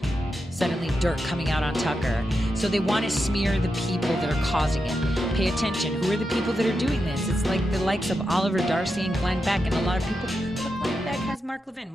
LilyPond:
<<
  \new Staff \with { instrumentName = "Lead electric guitar" } { \time 4/4 \key f \mixolydian \tempo 4 = 105 r1 | r2. f''4 | ees''8 bes'8 c''8 d''8 bes'8 bes'4 a'8 | aes'2 r4 f''8 des''8 |
c''8 a'4 g'8 a'8 c''8 d''8 c''8 | }
  \new Staff \with { instrumentName = "Distorted electric guitar" } { \clef bass \time 4/4 \key f \mixolydian f,8 f,8 f,8 c4 ees4 a,8 | a,4 d8 c8 bes,4 f,8 ees8 | <ees bes ees'>8 <ees bes>8 <ees bes>8 <ees bes ees'>8 <ees bes>8 <ees bes>8 <ees bes ees'>8 <ees bes>8 | <f aes des'>8 <f aes>8 <f aes>8 <f aes des'>8 <f aes>8 <f aes>8 <f aes des'>8 <f aes>8 |
<f a c'>8 <f a>8 <f a>8 <f a c'>8 <f a>8 <f a>8 <f a c'>8 <f a>8 | }
  \new Staff \with { instrumentName = "Picked electric bass" } { \clef bass \time 4/4 \key f \mixolydian f,,8 f,,8 f,,8 c,4 ees,4 a,,8 | a,,4 d,8 c,8 bes,,4 f,,8 ees,8 | ees,8 ees,8 ees,8 ees,8 ees,8 ees,8 ees,8 e,8 | f,,8 f,,8 f,,8 c,8 f,,8 f,8 f,,8 f,,8 |
f,,8 f,,8 f,,8 f,,8 f,,8 f,,8 f,,8 c,8 | }
  \new DrumStaff \with { instrumentName = "Drums" } \drummode { \time 4/4 <hh bd>8 hh8 <hh sn>8 <hh bd>8 hh8 <hh bd>8 <hh sn>8 <hh bd>8 | <hh bd>8 hh8 <hh sn>8 <hh bd>8 <hh bd>8 hh8 <hh sn>8 <hh bd>8 | <hh bd>8 hh16 bd16 <hh sn>16 bd16 hh8 hh8 hh8 <hh sn>8 <hh sn>8 | <hh bd>8 hh16 bd16 <hh sn>16 bd16 hh8 hh8 hh8 <hh sn>8 hh8 |
<hh bd>8 hh16 bd16 <hh sn>16 bd16 hh8 hh8 hh8 <hh sn>8 hh8 | }
>>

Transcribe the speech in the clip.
Suddenly, dirt coming out on Tucker. So they want to smear the people that are causing it. Pay attention. Who are the people that are doing this? It's like the likes of Oliver Darcy and Glenn Beck, and a lot of people. But Glenn Beck has Mark Levin.